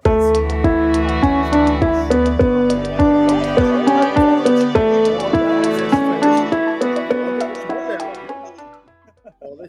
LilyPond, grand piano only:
\new Staff \with { instrumentName = "Grand piano" } { \time 4/4 \key d \major \tempo 4 = 102 a4 e'4 cis'8 d'8 e'8 b8 | b4 d'4 b8 cis'8 d'8 b8 | a4 e'4 cis'8 d'8 e'8 b8 | b4 e'4 cis'8 d'8 e'8 b8 | }